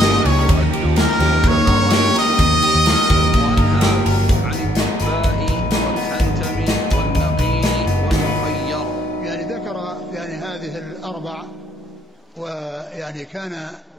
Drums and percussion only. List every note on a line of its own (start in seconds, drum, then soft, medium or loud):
0.00 snare loud
0.00 ride medium
0.25 open hi-hat medium
0.25 ride medium
0.49 kick loud
0.49 hi-hat pedal medium
0.49 ride medium
0.73 ride medium
0.96 snare loud
0.96 ride medium
1.20 snare soft
1.20 ride medium
1.44 kick medium
1.44 ride medium
1.67 kick medium
1.67 ride medium
1.90 snare loud
1.90 ride medium
2.16 open hi-hat medium
2.16 ride medium
2.39 kick loud
2.39 hi-hat pedal medium
2.39 ride medium
2.62 ride medium
2.86 snare loud
2.86 ride medium
3.10 kick medium
3.10 ride medium
3.34 kick medium
3.34 ride medium
3.57 kick medium
3.57 ride medium
3.81 snare loud
3.81 ride medium
4.06 open hi-hat medium
4.06 ride medium
4.29 kick loud
4.29 closed hi-hat medium
4.53 closed hi-hat medium
4.75 snare medium
4.75 closed hi-hat medium
5.00 snare soft
5.00 closed hi-hat medium
5.24 kick medium
5.24 closed hi-hat medium
5.48 kick medium
5.48 closed hi-hat medium
5.71 snare loud
5.71 closed hi-hat medium
5.96 open hi-hat medium
6.20 kick medium
6.20 closed hi-hat medium
6.43 closed hi-hat medium
6.67 snare medium
6.67 closed hi-hat medium
6.90 kick medium
6.90 closed hi-hat medium
7.15 kick medium
7.15 closed hi-hat medium
7.39 kick medium
7.39 closed hi-hat medium
7.63 snare loud
7.63 closed hi-hat medium
7.87 closed hi-hat medium
8.11 kick medium
8.11 snare medium
8.11 open hi-hat medium